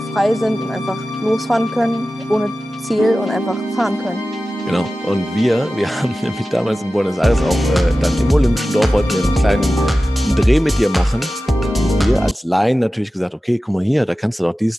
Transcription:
Already playing: string section C3 A#3 D6, tine electric piano D#3 A#3 C4 D4 G4
0.07 shaker
0.21 shaker
0.34 shaker
0.48 shaker
0.61 shaker
0.74 shaker
0.87 shaker
1.01 shaker
1.13 shaker
1.27 shaker
1.40 shaker
1.54 shaker
1.67 shaker
1.80 shaker
1.93 shaker
2.07 shaker
2.20 shaker
2.34 shaker
2.46 shaker
2.60 shaker
2.73 shaker
2.87 shaker
2.98 tine electric piano G#3 A#3 C4 D#4 G4, string section G#3 D#4 G5 C6, shaker
3.14 shaker
3.26 shaker
3.40 shaker
3.53 shaker
3.67 shaker
3.79 shaker
3.93 shaker
4.06 shaker
4.20 shaker
4.33 shaker
4.46 shaker
4.59 shaker
4.73 shaker
4.86 shaker
4.99 shaker
5.12 shaker
5.26 shaker
5.38 shaker
5.52 shaker
5.65 shaker
5.79 shaker
5.92 shaker
6.05 shaker
6.18 shaker
6.32 shaker
6.45 shaker
6.59 shaker
7.23 fingered electric bass C2, tine electric piano D#3 A#3 C4 D4 G4, string section C4 A#4 D6, kick, closed hi-hat, crash, shaker
7.38 cross-stick, shaker
7.50 fingered electric bass C2, open hi-hat, shaker
7.63 tine electric piano D#3 A#3 C4 D4 C5, shaker
7.77 kick, clap, closed hi-hat, shaker
7.91 closed hi-hat, shaker
8.04 open hi-hat, shaker
8.17 fingered electric bass C2, closed hi-hat, shaker
8.30 kick, closed hi-hat, shaker
8.44 fingered electric bass G1, closed hi-hat, shaker
8.57 open hi-hat, shaker
8.71 shaker
8.83 kick, clap, closed hi-hat, shaker
8.97 fingered electric bass A#1, shaker
9.10 cross-stick, open hi-hat, shaker
9.23 fingered electric bass G1, closed hi-hat, shaker
9.36 fingered electric bass C2, tine electric piano D#3 A#3 C4 D4 G4, kick, closed hi-hat, shaker
9.50 cross-stick, shaker
9.63 fingered electric bass C2, open hi-hat, shaker
9.76 tine electric piano D#3 A#3 C4 D4 G4, shaker
9.89 kick, clap, closed hi-hat, shaker
10.03 closed hi-hat, shaker
10.16 open hi-hat, shaker
10.30 fingered electric bass C2, closed hi-hat, shaker
10.42 fingered electric bass A#1, kick, closed hi-hat, shaker
10.56 closed hi-hat, shaker
10.69 fingered electric bass G1, open hi-hat, shaker
10.83 shaker
10.95 kick, clap, closed hi-hat, shaker
11.09 shaker
11.22 cross-stick, open hi-hat, shaker
11.36 closed hi-hat, shaker
11.48 fingered electric bass G#1, tine electric piano G#3 A#3 C4 D#4 G4, string section G#3 G4 G5 C6, kick, closed hi-hat, shaker
11.62 cross-stick, shaker
11.75 fingered electric bass G#1, open hi-hat, shaker
11.88 tine electric piano G#3 A#3 C4 D#4 A#4, shaker
12.01 kick, clap, closed hi-hat, shaker
12.16 closed hi-hat, shaker

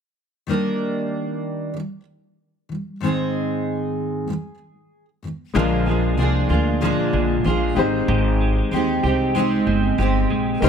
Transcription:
0.47 steel-string acoustic guitar D#3 G3 A#3 D4 A#4
1.74 steel-string acoustic guitar D#3 G3
2.69 steel-string acoustic guitar D#3 G3
3.00 steel-string acoustic guitar G#2 D#3 G#3 C4 D#4
3.05 steel-string acoustic guitar G#4
4.28 steel-string acoustic guitar G#2 D#3 G#3
5.23 steel-string acoustic guitar G#2 D#3 G#3
5.54 upright bass A#1, steel-string acoustic guitar A#2 D3 F3 A#3 D4 G#4, clean electric guitar F3 F4, grand piano G#3 D4 F4
5.58 grand piano A#4
5.86 steel-string acoustic guitar F3 A#3 D4 G#4, clean electric guitar G#3
6.17 upright bass C2, steel-string acoustic guitar F3 A#3 D4 G#4, clean electric guitar D4
6.49 upright bass D2, steel-string acoustic guitar F3 A#3 D4 G#4, clean electric guitar F4
6.81 steel-string acoustic guitar A#2 D3 F3 A#3 D4 G#4, clean electric guitar G#3
7.13 upright bass A#1, clean electric guitar D4
7.44 upright bass A#1, steel-string acoustic guitar F3 A#3 D4 G#4, clean electric guitar F4
7.75 upright bass G#1, clean electric guitar D#3, grand piano G#3 D#4 G4 C5, steel-string acoustic guitar G#3 C4 D#4 G4
8.08 upright bass G#1, clean electric guitar D#3 G4
8.40 clean electric guitar G#3
8.71 upright bass D#2, steel-string acoustic guitar G#3 C4 D#4 G4, clean electric guitar C4
9.03 upright bass C2, steel-string acoustic guitar C4 D#4 G4, clean electric guitar G4
9.35 steel-string acoustic guitar G#3 C4 D#4 G4, clean electric guitar G#3
9.67 upright bass G1, clean electric guitar C4
9.98 upright bass G1, steel-string acoustic guitar G#3 C4 D#4 G4, clean electric guitar G4
10.30 upright bass A#1, clean electric guitar G#3
10.60 upright bass C2, steel-string acoustic guitar C3 G3 A#3 D#4 A#4, grand piano A#3 D#4 G4 C5, clean electric guitar G4

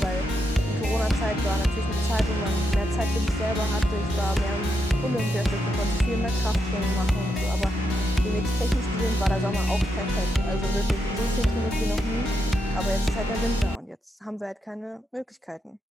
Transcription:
Already playing: clean electric guitar A#3 C4
0.02 sub bass G1, clean electric guitar D#3, kick, snare, closed hi-hat
0.29 sub bass G#1, clean electric guitar A#3, open hi-hat
0.56 sub bass G#2, clean electric guitar D#3, kick, closed hi-hat
0.83 sub bass C2, clean electric guitar C4, open hi-hat
1.11 clean electric guitar D#3, kick, snare, closed hi-hat
1.38 sub bass C2, clean electric guitar A#3, open hi-hat
1.64 sub bass C#2, clean electric guitar F3, kick, closed hi-hat
1.91 sub bass C#2, clean electric guitar G#3, open hi-hat
2.19 clean electric guitar F3, kick, snare, closed hi-hat
2.46 sub bass C#2, clean electric guitar G#3, open hi-hat
2.73 clean electric guitar F3, kick, closed hi-hat
3.00 clean electric guitar C#4, open hi-hat
3.27 sub bass D#2, clean electric guitar F3, kick, snare, closed hi-hat
3.55 sub bass C2, clean electric guitar G#3, open hi-hat
3.82 sub bass C#2, clean electric guitar F3, kick, closed hi-hat
4.10 sub bass C#2, clean electric guitar G#3, open hi-hat
4.37 clean electric guitar F3, kick, snare, closed hi-hat
4.64 sub bass C#2, clean electric guitar G#3, open hi-hat
4.91 sub bass C#3, clean electric guitar F3, kick, closed hi-hat
5.18 sub bass A#2, clean electric guitar C#4, open hi-hat
5.46 clean electric guitar F3, kick, snare, closed hi-hat
5.73 sub bass G#1, clean electric guitar G#3, open hi-hat
6.00 sub bass B1, clean electric guitar F#3, kick, closed hi-hat
6.27 sub bass B1, clean electric guitar B3, open hi-hat
6.55 clean electric guitar F#3, kick, snare, closed hi-hat
6.82 sub bass B1, clean electric guitar B3, open hi-hat
7.09 sub bass B2, clean electric guitar F#3, kick, closed hi-hat
7.36 sub bass B1, clean electric guitar D#4, open hi-hat
7.63 sub bass C#2, clean electric guitar F#3, kick, snare, closed hi-hat
7.90 sub bass A#1, clean electric guitar B3, open hi-hat
8.17 sub bass B1, clean electric guitar F#3, kick, closed hi-hat
8.45 sub bass B1, clean electric guitar B3, open hi-hat
8.72 clean electric guitar F#3, kick, snare, closed hi-hat
8.99 sub bass B1, clean electric guitar B3, open hi-hat
9.26 sub bass B2, clean electric guitar F#3, kick, closed hi-hat
9.53 sub bass B1, clean electric guitar C#4, open hi-hat
9.68 clean electric guitar D#4
9.81 clean electric guitar F#3, kick, snare, closed hi-hat
10.08 sub bass F1, clean electric guitar B3, open hi-hat
10.35 sub bass D#1, clean electric guitar G3, kick, closed hi-hat
10.62 sub bass D#1, clean electric guitar A#3, open hi-hat
10.90 clean electric guitar G3, kick, snare, closed hi-hat
11.17 sub bass D#1, clean electric guitar A#3, open hi-hat
11.44 sub bass D#2, clean electric guitar G3, kick, closed hi-hat
11.71 sub bass D#1, clean electric guitar D#4, open hi-hat
11.98 sub bass F1, clean electric guitar G3, kick, snare, closed hi-hat
12.25 sub bass F1, clean electric guitar A#3, open hi-hat
12.52 sub bass D#1, clean electric guitar G3, kick, closed hi-hat
12.80 sub bass D#1, clean electric guitar A#3, open hi-hat
13.08 clean electric guitar G3, kick, snare, closed hi-hat
13.35 sub bass D#1, clean electric guitar A#3, open hi-hat
13.61 sub bass D#2, clean electric guitar G3, kick, closed hi-hat

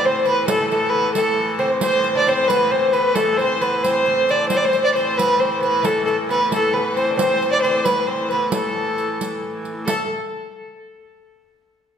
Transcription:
Already playing: hurdy-gurdy A2 E3
0.04 lute C4, viola da gamba C5, fiddle C5
0.26 lute B3, viola da gamba B4, fiddle B4, riq
0.48 lute A3, fiddle A4, viola da gamba A4, riq
0.54 lute A3
0.61 lute A3
0.70 lute A3, fiddle A4, riq
0.90 fiddle B4
0.94 lute B3
1.14 lute A3, fiddle A4, viola da gamba A4, riq
1.59 lute C4, fiddle C5, viola da gamba C5, riq
1.81 lute C4, fiddle C5, viola da gamba C5, riq
2.04 riq
2.15 lute D4, fiddle D5
2.27 lute C4, viola da gamba C5, fiddle C5, riq
2.48 lute B3, fiddle B4, viola da gamba B4, riq
2.71 lute C4, viola da gamba C5, fiddle C5
2.93 lute B3, fiddle B4, viola da gamba B4, riq
3.15 lute A3, fiddle A4, viola da gamba A4, riq
3.37 lute C4, fiddle C5, viola da gamba C5, riq
3.61 lute B3, fiddle B4, riq
3.83 lute C4, viola da gamba C5, fiddle C5, riq
4.06 lute C4, riq
4.29 lute D4, fiddle D5, riq
4.49 hurdy-gurdy A2 E3, lute C4, fiddle C5, viola da gamba C5, riq
4.57 fiddle D5
4.65 lute C4, fiddle C5
4.73 riq
4.84 fiddle D5, viola da gamba D5
4.95 lute C4, fiddle C5, viola da gamba C5, riq
5.17 lute B3, viola da gamba B4, fiddle B4, riq
5.39 lute C4, fiddle C5, viola da gamba C5
5.60 lute B3, fiddle B4, viola da gamba B4, riq
5.83 lute A3, fiddle A4, viola da gamba A4, riq
6.06 lute A3, fiddle A4, viola da gamba A4, riq
6.29 lute B3, viola da gamba B4, fiddle B4, riq
6.51 lute A3, viola da gamba A4, fiddle A4, riq
6.73 lute B3, viola da gamba B4, fiddle B4
6.96 lute C4, fiddle C5, viola da gamba C5, riq
7.10 lute D4
7.17 lute C4, fiddle C5, viola da gamba C5, riq
7.42 riq
7.52 lute D4, viola da gamba D5, fiddle D5
7.62 lute C4, fiddle C5, riq
7.84 lute B3, viola da gamba B4, fiddle B4, riq
8.07 lute C4, fiddle C5, viola da gamba C5
8.29 viola da gamba B4, fiddle B4, riq
8.33 lute B3
8.52 lute A3, viola da gamba A4, fiddle A4, riq
8.98 riq
9.21 riq
9.65 riq
9.86 lute A3, fiddle A4, viola da gamba A4, riq

